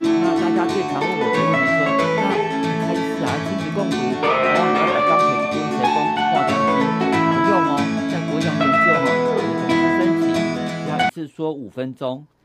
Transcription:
Already playing: E4
0.04 D3 A3 D4 F#4
0.24 A3 D4 F#4
0.36 D3 A3 D4 F#4
0.56 A3 D4 F#4
0.69 D3 A3 D4 F#4
0.88 A3 D4 F#4
1.01 D3 A3 D4 F#4 A4
1.21 A3 D4 F#4 B4
1.33 A2 E3 A3 C#4 E4 C#5
1.53 A3 C#4 E4 E5
1.65 E3 A3 C#4 E4
1.86 A3 C#4 E4 C#5
1.99 A2 E3 A3 C#4 E4 B4
2.18 A3 C#4 E4 A4
2.30 E3 A3 C#4 E4 A4
2.50 A3 C#4 E4
2.63 A2 E3 A3 C#4 E4
2.82 A3 C#4 E4
2.94 E3 A3 C#4 E4
3.14 A3 C#4 E4
3.26 A2 E3 A3 C#4 E4
3.46 A3 C#4 E4
3.58 E3 A3 C#4 E4
3.79 A3 C#4 E4
3.91 D3 A3 D4 F#4
4.10 A3 D4 F#4
4.23 D3 A3 D4 F#4 C5 E5
4.43 A3 D4 F#4 C5 E5
4.54 D3 A3 D4 F#4 D5
4.75 A3 D4 F#4 D5
4.87 D3 A3 D4 F#4 D5
5.06 A3 D4 F#4
5.19 D3 A3 D4 F#4
5.39 A3 D4 F#4
5.51 D3 A3 D4 F#4
5.71 A3 D4 F#4
5.84 D3 A3 D4 F#4 A5
6.04 A3 D4 F#4
6.16 D3 A3 D4 F#4 F#5
6.35 A3 D4 F#4 E5
6.47 A2 E3 A3 C#4 E4 C#5
6.67 A3 C#4 E4 B4
6.80 E3 A3 C#4 E4 A4
7.00 A3 C#4 E4 F#4
7.12 A2 E3 A3 C#4 E4
7.32 A3 C#4 E4
7.44 E3 A3 C#4 E4
7.64 A3 C#4 E4
7.77 A2 E3 A3 C#4 E4
7.97 A3 C#4 E4
8.09 E3 A3 C#4 E4
8.28 A3 C#4 E4
8.40 A2 E3 A3 C#4 E4
8.60 A3 C#4 E4 E5
8.72 E3 A3 C#4 E4 E5
8.93 A3 C#4 E4 B4
9.05 E2 B2 E3 G#3 B3 E4
9.25 E3 G#3 B3 E4
9.37 E3 G#3 B3 E4
9.58 E3 G#3 B3 E4
9.69 E2 B2 E3 G#3 B3 E4
9.89 E3 G#3 B3 E4
10.01 E3 G#3 B3 E4
10.22 E3 G#3 B3 E4
10.34 E2 B2 E3 G#3 B3 E4
10.54 E3 G#3 B3 E4
10.66 E3 G#3 B3 E4
10.86 E3 G#3 B3 E4
10.99 E2 B2 E3 G#3 B3 E4 F#5

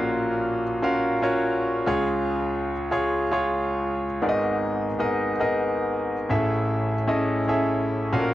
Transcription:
Already playing: A#1 A#2 C#4 F4 F#4 A#4 F5
0.82 C#4 F4 F#4 A#4 F5
1.22 C#4 F4 F#4 A#4 C#5
1.86 C#2 C#3 F4 G#4 C#5
2.91 F4 G#4 C#5
3.32 F4 G#4 C#5
4.21 G#1 G#2 B3 D#4 G#4 A#4 D5
4.29 D#5
4.99 B3 D#4 G#4 A#4 D#5
5.39 B3 D#4 G#4 A#4 D#5
6.29 A1 A2 C#4 E4 G#4 A4 E5
7.08 C#4 E4 G#4 A4 D#5
7.48 C#4 E4 G#4 A4 E5
8.12 A#1 A#2 C#4 F4 F#4 A4 F5
8.19 A#4

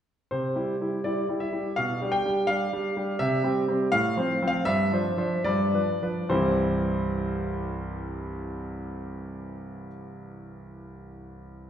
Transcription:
0.31 C3 C5
0.55 G3 E4 G4
0.81 G3 E4 G4
1.04 G3 E4 G4 D5
1.29 G3 E4 G4
1.40 E5
1.52 G3 E4 G4
1.76 B2 F5
2.01 G3 D4 G4
2.12 G5
2.25 G3 D4 G4
2.47 G3 D4 G4 F5
2.73 G3 D4 G4
2.96 G3 D4 G4
3.19 C3 E5
3.43 G3 C4 G4
3.68 G3 C4 G4
3.92 A2 F5
4.17 F3 C4 C5
4.42 F3 C4 C5
4.48 F5
4.65 G2 E5
4.92 F3 D4 C5
5.17 F3 D4 C5
5.44 G2 D5
5.74 F3 D4 B4
6.03 F3 D4 B4
6.29 C2 G2 E3 G3 C4 E4 C5

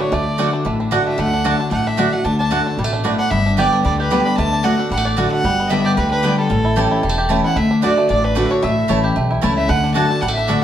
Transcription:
Already playing: D3 A3 D4 F#4
0.00 D4 C#5
0.12 D2 D3 A3 D5
0.38 D3 A3 D4 F#4 D5 F#5
0.53 D4
0.65 A1 A2 A3
0.80 D4
0.91 D3 A3 D4 F#4 D5 F#5
1.07 A3 E5
1.18 D2 D3 A3 F#5
1.33 D4
1.44 D3 A3 D4 F#4 D5 F#5 A5
1.60 D4
1.71 A1 A2 A3 F#5
1.87 D4 E5
1.97 D3 A3 D4 F#4 D5 F#5
2.12 A3 D4 F#4 F#5
2.24 D2 D3 D4 A5
2.39 D4 A5
2.50 D3 A3 D4 F#4 D5 F#5
2.67 D4
2.77 A1 B2 G3
2.84 A3
2.93 D4
3.04 A2 A3 F#4 D5 F#5
3.19 D4 F#5
3.31 G1 G2 B3 E5
3.46 D4
3.57 D3 G3 B3 G4 D5 G5
3.73 D4
3.84 D2 D3 G3 D5
4.00 G4 B4
4.10 D3 G3 B3 G4 D5 G5
4.25 D4 B5
4.37 D2 D3 A3 A5
4.53 D4
4.63 D3 A3 D4 F#4 D5 F#5
4.79 D4
4.91 A1 A2 G3 F#5
4.97 A3
5.05 D4 D5
5.17 D3 A3 D4 F#4 D5 F#5
5.31 A3 F#5
5.44 G1 G2 G3
5.60 B3
5.68 D3 G3 B3 D4 G4 D5 D#5 E5 G5
5.72 G4
5.85 G4 D5
5.96 D2 D3 G3 B4
6.11 D4 B4
6.23 D3 G3 B3 G4 D5 G5
6.38 G3 A4
6.50 A1 A2 C#4
6.65 E4
6.76 E3 A3 C#4 E4 G4 C#5 A5
6.91 E4
7.03 E1 E2 G3
7.09 A3
7.18 G4
7.29 E3 A3 C#4 E4 C#5 A5
7.44 E4 F#5
7.56 D2 D3 A3 E5
7.71 D4
7.82 D3 A3 D4 F#4 D5 F#5
7.97 A3
8.09 A1 A2 D4 D5
8.23 D4 B4
8.35 D3 A3 D4 F#4 D5 F#5
8.50 D4 C#5
8.62 A1 A2 A3 E5
8.88 A1 E3 A3 C#4 E4 C#5 A5
9.04 G4
9.16 B1 E2 A3
9.31 E4
9.41 C#2 E3 A3 C#4 E4 C#5 A5
9.56 A3 E5
9.68 D2 D3 A3 F#5
9.84 D4
9.94 D3 A3 D4 F#4 D5 F#5 A5
10.10 D4
10.20 A1 A2 G3 F#5
10.28 A3
10.35 D4 E5
10.48 D3 A3 D4 F#4 D5 F#5

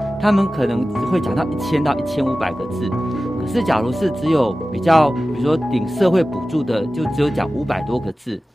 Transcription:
Already playing: C#2 G#2 G#4 E5 G#5 C#6
0.31 C#6
0.63 G#4
0.74 G#2
0.95 B1 C#6
1.19 F#2
1.29 B4
1.39 D4
1.60 B5
1.94 D5
2.26 C#6
2.59 B4
2.69 F#2
2.92 B1 C#6
3.14 D4
3.25 B4
3.36 F#2
3.59 B5
3.93 D5
4.26 C#6
4.61 B4
4.72 F#2
4.94 B1 B5
5.17 B2
5.28 G#4
5.62 G#5
5.97 E5
6.32 B5
6.68 G#4
6.81 B2
7.05 C#2 G#5
7.30 G#2
7.42 G#4
7.79 G#5

